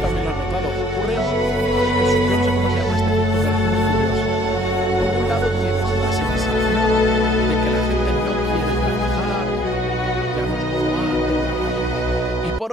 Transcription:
Already playing: F#1 F#2 F#3 F#4 A4 C#5 F#5, impact
1.17 B3 B4 E5 B5 E6
2.86 F#1 F#2 F#3 A3 A4 C#5 F#5 A5
4.56 F#3 F#4 F#5
5.42 F#6
5.83 A3 A4 A5 C#6
6.25 B1 F#3 F#4 B4 D#5 F#5
7.94 G#3 G#4 G#5
9.63 B1 F#3 F#4 B4 D#5 F#5
10.48 D#3 D#4 D#5

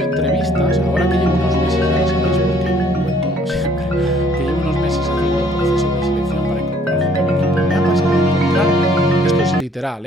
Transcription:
0.00 B3 G#4 C#5
0.12 D#2 D#3 C#4 F#4 D#5
0.27 F#3 C#5 F#5
0.41 F3 D#5
0.55 C#3 F4 C#5
0.69 F#3 A#4 F5
0.84 C#5
0.97 F#3 F4 F#5
1.11 F3 D#5
1.26 C#3 D#4 F5
1.41 D#5
1.54 C#4 F5
1.68 A#3 A#4 C#5
1.82 D#3 D#5
1.95 F#3 C#5 F#5
2.09 F3 D#5
2.23 C#3 F4 C#5
2.38 F#3 A#4 F5
2.52 C#5
2.66 F#3 F4 F#5
2.80 F3 D#5
2.94 C#3 D#4 F5
3.08 D#5
3.22 C#4 F5
3.36 A#3 A#4 C#5
3.50 C#2 D#3 B3 F4 C#5
3.64 G#3 C#5 F5
3.78 F3 C#5
3.92 C#3 F4 B4
4.05 G#3 B4 D#5
4.20 B4
4.34 G#3 F4 F5
4.48 F3 C#5
4.62 C#3 D#4 D#5
4.76 G#3 C#5
4.90 C#4 D#5
5.04 B3 G#4 C#5
5.17 D#3 C#5
5.32 G#3 C#5 F5
5.45 F3 C#5
5.60 C#3 F4 B4
5.74 G#3 B4 D#5
5.90 B4
6.02 G#3 F4 F5
6.16 F3 C#5
6.31 C#3 D#4 D#5
6.45 G#3 C#5
6.59 C#4 D#5
6.72 B3 G#4 C#5
6.86 F#2 D#3 A#3 F4 C#5 D#5
7.01 F#3 F#5
7.14 F3 F4 C#5 D#5
7.29 C#3 C#5
7.43 F#3 F4 F5
7.57 D#3 A#4 C#5
7.70 F#3 F#5
7.75 F4
7.85 F3 F4 D#5
7.98 C#3 F5
8.04 F4
8.12 F#3 D#4 D#5
8.26 C#3 F5
8.34 F4
8.41 A#3 C#4 A#4
8.55 D#3 C#5 D#5
8.63 F4
8.69 F#3 F#5
8.83 F3 C#5 D#5
8.93 F4
8.97 C#3 C#5
9.11 F#3 F4 F5
9.21 F4 C#5
9.25 D#3 A#4
9.39 F#3 F#5
9.51 F3 F4 D#5

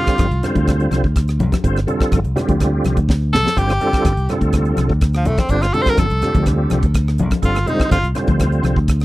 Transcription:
Already playing: D3 G3 C4 F4 G4
0.07 kick, cross-stick, closed hi-hat
0.18 G1, kick, cross-stick, closed hi-hat, high conga
0.31 C2, closed hi-hat
0.43 D3 G3 C4 F4 C5, cross-stick, closed hi-hat, low conga
0.55 D2, kick, closed hi-hat, high conga
0.67 kick, cross-stick, closed hi-hat, low conga
0.80 closed hi-hat
0.91 C2, cross-stick, closed hi-hat, high conga
1.04 D2, kick
1.16 kick, cross-stick, closed hi-hat
1.28 cross-stick, closed hi-hat
1.39 C2, closed hi-hat, high conga, low conga
1.52 kick, cross-stick, closed hi-hat, high conga
1.64 G1 D3 G3 C4 F4 C5, kick, closed hi-hat
1.76 cross-stick, closed hi-hat
1.87 D3 G3 C4 F4 A4, closed hi-hat, low conga
2.00 kick, cross-stick, closed hi-hat
2.12 G1, kick, cross-stick, closed hi-hat, high conga
2.24 C2, closed hi-hat
2.36 D3 G3 C4 F4 G4, cross-stick, closed hi-hat, low conga
2.48 D2, kick, closed hi-hat, high conga
2.60 kick, cross-stick, closed hi-hat, low conga
2.84 C2, cross-stick, closed hi-hat, high conga
2.97 D2, kick, closed hi-hat
3.09 kick, snare
3.33 C2 A4, snare, high conga, low conga
3.46 snare, high conga
3.56 G1 D3 G3 C4 F4 G4 C5, kick, closed hi-hat
3.69 cross-stick, closed hi-hat
3.81 D3 G3 C4 F4 A4, closed hi-hat, low conga
3.93 kick, cross-stick, closed hi-hat
4.05 G1, kick, cross-stick, closed hi-hat, high conga
4.17 C2, closed hi-hat
4.29 D3 G3 C4 F4 A4, muted fingered electric bass stroke, cross-stick, closed hi-hat, low conga
4.41 D2, kick, closed hi-hat
4.53 kick, cross-stick, closed hi-hat, low conga
4.65 closed hi-hat
4.77 C2, cross-stick, closed hi-hat, high conga
4.89 D2, kick
5.01 kick, cross-stick, closed hi-hat
5.13 F3, cross-stick, closed hi-hat
5.25 C2 A3, closed hi-hat, high conga, low conga
5.37 C4, kick, cross-stick, closed hi-hat, high conga
5.49 G1 D3 G3 C4 D4 F4 C5, kick, closed hi-hat
5.62 F4, cross-stick, closed hi-hat
5.74 D3 G3 C4 F4 A4, closed hi-hat, low conga
5.82 C5
5.86 A#4, kick, cross-stick, closed hi-hat
5.97 G1 A4, kick, cross-stick, closed hi-hat, high conga
6.10 C2, closed hi-hat
6.22 D3 G3 C4 F4 G4, muted fingered electric bass stroke, cross-stick, closed hi-hat, low conga
6.35 D2, kick, closed hi-hat, high conga
6.46 kick, cross-stick, closed hi-hat, low conga
6.70 C2, cross-stick, closed hi-hat, high conga
6.83 D2, kick, closed hi-hat
6.94 kick, cross-stick, closed hi-hat
7.08 cross-stick
7.18 C2, closed hi-hat, high conga, low conga
7.31 kick, cross-stick, closed hi-hat, high conga
7.42 G1 D3 G3 C4 F4 A4, kick, closed hi-hat
7.55 cross-stick, closed hi-hat
7.66 D3 G3 C4 D#4 F4 C5, closed hi-hat, low conga
7.80 kick, cross-stick, closed hi-hat
7.91 G1 F4, kick, cross-stick, closed hi-hat, high conga
8.03 C2, closed hi-hat
8.15 D3 G3 C4 F4 C5, cross-stick, closed hi-hat, low conga
8.27 D2, kick, closed hi-hat, high conga
8.40 kick, cross-stick, closed hi-hat, low conga
8.52 closed hi-hat
8.63 C2, cross-stick, closed hi-hat, high conga
8.76 D2, kick
8.88 kick, cross-stick, closed hi-hat
9.00 closed hi-hat

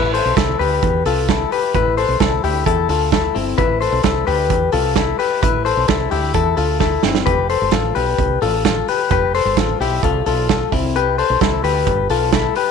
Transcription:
Already playing: A1 E4 B4
0.14 A4 C5, open hi-hat
0.25 B1
0.37 C2 E4 A4, kick, snare, closed hi-hat
0.59 D2 G4 B4, open hi-hat
0.83 E2, kick, closed hi-hat
1.06 C2 F4 A4, open hi-hat
1.29 E4 A4, kick, snare, closed hi-hat
1.52 G4 B4, open hi-hat
1.74 A1 E4 B4, kick, closed hi-hat
1.97 A4 C5, open hi-hat
2.09 B1
2.20 C2 E4 A4, kick, snare, closed hi-hat
2.44 D2 E4 G4, open hi-hat
2.66 E2 E4 A4, kick, closed hi-hat
2.89 D2 F4 A4, open hi-hat
3.12 E4 A4, kick, snare, closed hi-hat
3.35 G1 C4 E4, open hi-hat
3.58 A1 E4 B4, kick, closed hi-hat
3.81 A4 C5, open hi-hat
3.92 B1
4.03 C2 E4 A4, kick, snare, closed hi-hat
4.27 D2 G4 B4, open hi-hat
4.50 E2, kick, closed hi-hat
4.72 C2 F4 A4, open hi-hat
4.96 E4 A4, kick, snare, closed hi-hat
5.19 G4 B4, open hi-hat
5.43 A1 E4 B4, kick, closed hi-hat
5.65 A4 C5, open hi-hat
5.77 B1
5.88 C2 E4 A4, kick, snare, closed hi-hat
6.11 D2 E4 G4, open hi-hat
6.34 E2 E4 A4, kick, closed hi-hat
6.57 D2 F4 A4, open hi-hat
6.80 E4 A4, kick, snare
7.03 G1 C4 E4, snare
7.15 snare
7.26 F1 G4 B4, kick, closed hi-hat
7.50 A4 C5, open hi-hat
7.62 G1
7.71 A1 F4 A4, kick, snare, closed hi-hat
7.95 B1 G4 B4, open hi-hat
8.18 C2, kick, closed hi-hat
8.42 A1 F4 A4, open hi-hat
8.65 F4 A4, kick, snare, closed hi-hat
8.88 G4 B4, open hi-hat
9.11 F1 G4 B4, kick, closed hi-hat
9.35 A4 C5, open hi-hat
9.45 G1
9.57 A1 F4 A4, kick, snare, closed hi-hat
9.80 B1 E4 G4, open hi-hat
10.03 C2 F4 A4, kick, closed hi-hat
10.26 B1 F4 A4, open hi-hat
10.49 F4 A4, kick, snare, closed hi-hat
10.72 C2 C4 E4, kick, open hi-hat
10.96 G4 B4, closed hi-hat
11.18 A4 C5, open hi-hat
11.30 B1
11.41 C2 E4 A4, kick, snare, closed hi-hat
11.63 D2 G4 B4, open hi-hat
11.87 G1, kick, closed hi-hat
12.10 B1 F4 A4, open hi-hat
12.32 E4 A4, kick, snare, closed hi-hat
12.55 G4 B4, open hi-hat

